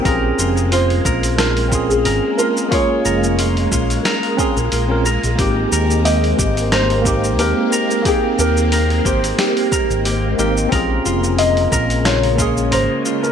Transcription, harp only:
X:1
M:4/4
L:1/8
Q:"Swing 16ths" 1/4=90
K:Bbdor
V:1 name="Harp"
B F F B F F B F | F B F F B F F B | G B G G B G G B | G G B G G B G G |
B F F B F F B F |]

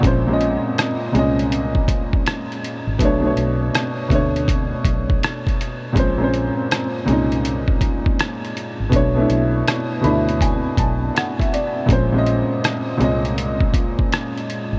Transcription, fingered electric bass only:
X:1
M:4/4
L:1/16
Q:"Swing 16ths" 1/4=81
K:Bbm
V:1 name="Fingered electric bass" clef=bass
B,,,3 z3 C,,6 z3 A,,, | =B,,,2 B,,,2 z2 =D,,4 B,,,2 z4 | B,,,3 z3 C,,6 z3 A,,, | =B,,,2 B,,,2 z2 =D,,4 B,,,2 z4 |
B,,,3 z3 C,,6 z3 A,,, |]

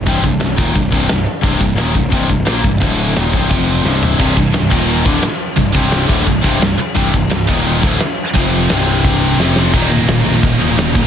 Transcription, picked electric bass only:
X:1
M:4/4
L:1/8
Q:1/4=174
K:Cm
V:1 name="Picked electric bass" clef=bass
C,,, C,,, C,,, E,,, C,,, C,,, C,,, z | C,,, C,,, E,,, C,,, C,,, C,,, B,,, C,,, | D,,,2 E,,, C,,, F,,,2 C,,,2 | C,,, C,,, C,,, E,,,2 D,,, z2 |
C,,, C,,,2 D,,, C,,, C,,, C,,, z | C,,, C,,, C,,, E,,,2 D,,, z2 | F,,,2 C,,,4 F,,,2 | E,,,2 E,,, B,,, E,,, E,,, E,,,2 |]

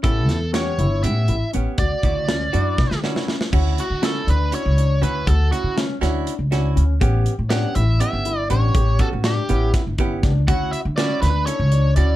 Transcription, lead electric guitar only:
X:1
M:7/8
L:1/8
Q:1/4=121
K:D
V:1 name="Lead electric guitar"
A2 c2 e2 z | d4- d z2 | z F A B c2 B | A F z4 z |
z2 f e e2 c- | c A G2 z3 | f e d B c2 d |]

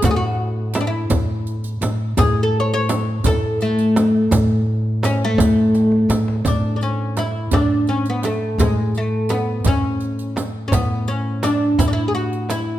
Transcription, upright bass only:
X:1
M:6/8
L:1/8
Q:3/8=56
K:none
V:1 name="Upright bass" clef=bass
A,,3 A,,2 A,, | A,,3 A,,3 | A,,3 A,,2 A,, | A,,3 A,,3 |
A,,3 A,,3 | A,,3 A,,3 |]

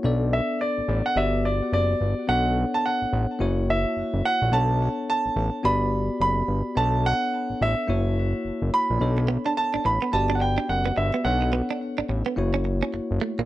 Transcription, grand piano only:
X:1
M:4/4
L:1/16
Q:"Swing 16ths" 1/4=107
K:Bm
V:1 name="Grand piano"
z2 e2 d3 f e2 d2 d4 | f3 a f6 e4 f2 | a4 a4 b4 b4 | a2 f4 e8 b2- |
b3 a a2 b2 a3/2 f/2 g2 f2 e2 | f4 z12 |]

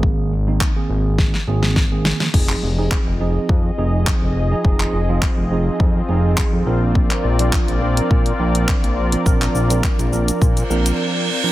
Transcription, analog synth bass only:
X:1
M:4/4
L:1/16
Q:1/4=104
K:Fdor
V:1 name="Analog synth bass" clef=bass
A,,,6 A,,,4 A,,,6 | F,,,2 F,,,3 F,,,3 F,,2 F,,,3 F,,,3 | F,,,2 F,,,3 F,,,3 F,,2 F,,,3 F,, B,,,2- | B,,,2 B,,,3 B,,,3 B,,2 B,,,3 B,,,3 |
B,,,2 B,,,3 B,,,3 B,,2 B,,,2 z4 |]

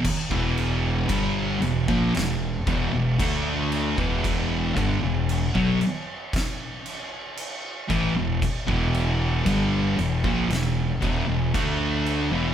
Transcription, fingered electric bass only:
X:1
M:4/4
L:1/16
Q:1/4=57
K:Em
V:1 name="Fingered electric bass" clef=bass
z E,,,3 G,,,2 E,,, ^A,,, E,,,2 E,,, E,,, D,,3 E,,,- | E,,,2 G,,, E,,,2 B,,, z8 A,,, E,,, | z E,,,3 G,,,2 E,,, ^A,,, E,,,2 E,,, E,,, D,,3 E,,, |]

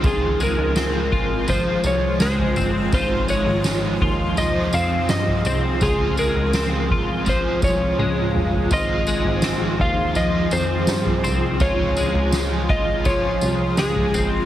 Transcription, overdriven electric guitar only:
X:1
M:4/4
L:1/8
Q:1/4=83
K:Db
V:1 name="Overdriven electric guitar"
[D,A,CFA]2 [A,CFA]2 [A,FA]4 | [A,EF]2 [A,EF]2 [EFc]4 | [D,A,CFA]2 [A,CFA]2 [A,FA]4 | [A,EFc]2 [A,EFc]2 [EFc]4 |
[D,A,FA]2 [A,FA]2 [A,FA]4 |]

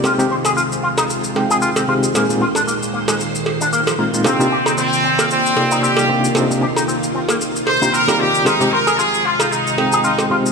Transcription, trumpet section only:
X:1
M:4/4
L:1/16
Q:"Swing 16ths" 1/4=114
K:Cm
V:1 name="Trumpet section"
z16 | z16 | C4 C4 C4 G3 z | z8 z2 c2 B2 G2 |
E2 B2 A2 F2 E4 E2 z2 |]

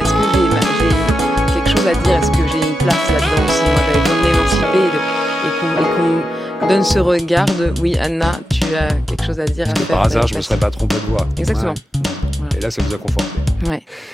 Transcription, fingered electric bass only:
X:1
M:4/4
L:1/16
Q:"Swing 16ths" 1/4=105
K:C#m
V:1 name="Fingered electric bass" clef=bass
A,,, z2 A,, z A,,,2 z2 A,,, z G,,, z A,,, C,, =D,, | C,, z2 C, z C,,2 z2 C,, z B,,, z C,, G,,, =G,,, | z16 | C,, z2 C, z C,,2 z2 C,, z B,,, z C,, B,,, ^A,,, |
A,,, z2 A,, z A,,,2 z2 A,,, z G,,, z A,,, C,, =D,, | C,, z2 C, z C,,2 z2 C,, z B,,, z C,, G,,, =G,,, |]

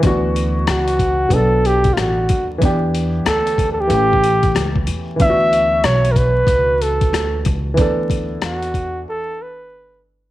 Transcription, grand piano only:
X:1
M:4/4
L:1/8
Q:"Swing 16ths" 1/4=93
K:D
V:1 name="Grand piano"
[E,B,DF]4 [F,B,DA]4 | [E,B,DG]4 [E,A,CG]4 | [E,B,DEF]8 | [E,B,DA]8 |]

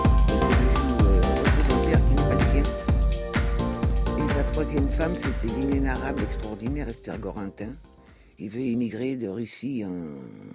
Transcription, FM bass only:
X:1
M:4/4
L:1/16
Q:"Swing 16ths" 1/4=127
K:Cmix
V:1 name="FM bass" clef=bass
z2 C,, C,, C,,6 C,, z3 C,,2 | z2 G,,, G,,, G,,,2 z8 B,,, z | z2 B,,, B,,, B,,,6 B,,, z3 C,,2- | C,,2 C,, C,, C,,2 z8 C,, z |
z2 C,, C,, C,,6- C,, C,,3 C,, C,, |]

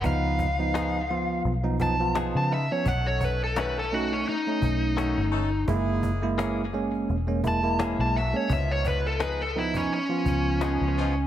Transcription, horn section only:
X:1
M:4/4
L:1/16
Q:"Swing 16ths" 1/4=85
K:C#dor
V:1 name="Horn section"
[B,D^EB]4 z8 z2 [B,DEB] z | [=A,CD=A]4 z8 z2 [A,CDA] z | [G,A,EG]4 z8 z2 [F,A,EF] z | [^E,B,D^E]4 z8 z2 [E,B,DE] z |]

